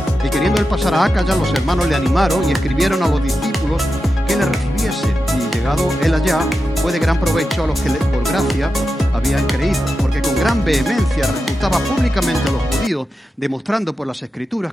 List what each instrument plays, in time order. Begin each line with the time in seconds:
Already playing: analog synth pad C#3 E3 G#3 F#4, string section C#4 C#5
0.07 analog synth bass C#2, kick, closed hi-hat
0.20 synth arpeggio sound G#5, cross-stick
0.32 analog polysynth G#4, synth arpeggio sound C#5, snare, closed hi-hat, open hi-hat, mid tom
0.45 analog synth bass C#2, synth arpeggio sound C#5, mid tom
0.57 synth arpeggio sound E5, finger snap, kick, snare, closed hi-hat
0.82 analog synth bass G#1, cross-stick, closed hi-hat, open hi-hat
0.94 synth arpeggio sound G#5, snare
1.06 analog synth bass C#2, synth arpeggio sound C#5, kick
1.19 synth arpeggio sound C#5, finger snap, mid tom
1.31 analog synth bass G#1, synth arpeggio sound E5, snare, closed hi-hat, open hi-hat
1.44 synth arpeggio sound C#6, cross-stick, snare
1.56 finger snap, kick, snare, closed hi-hat
1.68 analog synth bass C#2, synth arpeggio sound C#5, snare, closed hi-hat
1.81 synth arpeggio sound C#5, snare, closed hi-hat, open hi-hat
1.93 synth arpeggio sound E6, snare, closed hi-hat
2.06 analog synth bass C#2, analog synth pad C#4, analog polysynth C#4, synth arpeggio sound C#5, kick, closed hi-hat, shaker
2.18 synth arpeggio sound C#5, closed hi-hat
2.30 synth arpeggio sound E5, closed hi-hat, open hi-hat, mid tom, shaker
2.43 analog synth bass C#2, mid tom, shaker
2.52 string section G#4, finger snap, kick, cross-stick, snare, closed hi-hat, shaker
2.67 synth arpeggio sound G#5, closed hi-hat
2.80 analog synth bass G#1, synth arpeggio sound C#5, closed hi-hat, open hi-hat, shaker
2.93 synth arpeggio sound C#5, snare, shaker
3.04 analog synth bass C#2, synth arpeggio sound E5, kick, closed hi-hat, shaker
3.18 cross-stick
3.29 analog synth bass G#1, closed hi-hat, open hi-hat, shaker
3.42 synth arpeggio sound G#5, closed hi-hat, mid tom, shaker
3.54 synth arpeggio sound C#5, finger snap, kick, snare, closed hi-hat, shaker
3.67 analog synth bass C#2, synth arpeggio sound C#5
3.79 synth arpeggio sound E5, cross-stick, snare, open hi-hat, shaker
3.92 shaker
4.04 analog synth bass C#2, kick, closed hi-hat, shaker
4.17 synth arpeggio sound G#5
4.29 analog polysynth B3, synth arpeggio sound C#5, snare, closed hi-hat, open hi-hat, mid tom, shaker
4.41 analog synth bass C#2, synth arpeggio sound C#5, cross-stick, mid tom, shaker
4.54 synth arpeggio sound E5, finger snap, kick, snare, closed hi-hat, shaker
4.78 analog synth bass G#1, closed hi-hat, open hi-hat, shaker
4.91 synth arpeggio sound G#5, snare, shaker
5.03 analog synth bass C#2, synth arpeggio sound C#5, kick, cross-stick, closed hi-hat, shaker
5.16 synth arpeggio sound C#5
5.28 analog synth bass G#1, synth arpeggio sound E5, closed hi-hat, open hi-hat, shaker
5.40 snare, shaker
5.53 finger snap, kick, snare, closed hi-hat, shaker
5.65 analog synth bass C#2, synth arpeggio sound G#5, cross-stick
5.77 synth arpeggio sound C#5, closed hi-hat, open hi-hat, shaker
5.89 synth arpeggio sound C#5, snare, shaker
6.02 analog synth bass C#2, analog polysynth D#4, synth arpeggio sound E5, kick, closed hi-hat, shaker
6.15 closed hi-hat
6.27 cross-stick, closed hi-hat, open hi-hat, mid tom, shaker
6.40 analog synth bass C#2, synth arpeggio sound G#5, mid tom, shaker
6.52 synth arpeggio sound C#5, finger snap, kick, snare, closed hi-hat, shaker
6.64 synth arpeggio sound C#5, closed hi-hat
6.76 analog synth bass G#1, synth arpeggio sound E5, closed hi-hat, open hi-hat, shaker
6.89 cross-stick, snare, shaker
7.02 analog synth bass C#2, kick, closed hi-hat, shaker
7.14 synth arpeggio sound G#5
7.26 analog synth bass G#1, synth arpeggio sound C#5, closed hi-hat, open hi-hat, shaker
7.39 synth arpeggio sound C#5, closed hi-hat, mid tom, shaker
7.50 synth arpeggio sound E5, finger snap, kick, cross-stick, snare, closed hi-hat, shaker
7.64 analog synth bass C#2
7.75 snare, open hi-hat, shaker
7.89 synth arpeggio sound G#5, shaker
8.01 analog synth bass C#2, synth arpeggio sound C#5, kick, closed hi-hat, shaker
8.13 synth arpeggio sound C#5, cross-stick
8.25 analog polysynth G#3, synth arpeggio sound E5, snare, closed hi-hat, open hi-hat, mid tom, shaker
8.38 analog synth bass C#2, mid tom, shaker
8.50 finger snap, kick, snare, closed hi-hat, shaker
8.63 synth arpeggio sound G#5
8.74 analog synth bass G#1, synth arpeggio sound C#5, cross-stick, closed hi-hat, open hi-hat, shaker
8.87 synth arpeggio sound C#5, snare, shaker
8.99 analog synth bass C#2, synth arpeggio sound E5, kick, closed hi-hat, shaker
9.25 analog synth bass C#2, closed hi-hat, open hi-hat, shaker
9.37 synth arpeggio sound D#5, cross-stick, snare, shaker
9.49 synth arpeggio sound B4, finger snap, kick, snare, closed hi-hat, shaker
9.62 analog synth bass C#2, synth arpeggio sound E5
9.74 synth arpeggio sound D#5, closed hi-hat, open hi-hat, shaker
9.87 synth arpeggio sound E6, snare, shaker
9.99 analog synth bass C#2, analog synth pad B3, analog polysynth C#4, kick, closed hi-hat, shaker
10.12 synth arpeggio sound G#5, closed hi-hat
10.24 synth arpeggio sound C#5, closed hi-hat, open hi-hat, mid tom, ride, shaker
10.36 analog synth bass C#2, synth arpeggio sound C#5, mid tom, shaker
10.45 string section D#5, synth arpeggio sound E5, finger snap, kick, cross-stick, snare, closed hi-hat, shaker
10.61 closed hi-hat
10.73 analog synth bass G#1, closed hi-hat, open hi-hat, ride, shaker
10.86 synth arpeggio sound G#5, snare, shaker
10.98 analog synth bass C#2, synth arpeggio sound C#5, kick, closed hi-hat, shaker
11.11 synth arpeggio sound C#5, cross-stick
11.23 analog synth bass G#1, synth arpeggio sound E5, closed hi-hat, open hi-hat, ride, shaker
11.35 closed hi-hat, mid tom, shaker
11.47 finger snap, kick, snare, closed hi-hat, shaker
11.60 analog synth bass C#2, synth arpeggio sound G#5
11.72 synth arpeggio sound C#5, cross-stick, snare, open hi-hat, ride, shaker
11.85 synth arpeggio sound C#5, shaker
11.97 analog synth bass C#2, synth arpeggio sound E5, kick, closed hi-hat, shaker
12.22 analog polysynth B3, snare, closed hi-hat, open hi-hat, mid tom, ride, shaker
12.35 analog synth bass C#2, synth arpeggio sound G#5, cross-stick, mid tom, shaker
12.46 synth arpeggio sound C#5, finger snap, kick, snare, closed hi-hat, shaker
12.60 synth arpeggio sound C#5
12.72 analog synth bass G#1, synth arpeggio sound E5, closed hi-hat, open hi-hat, ride, shaker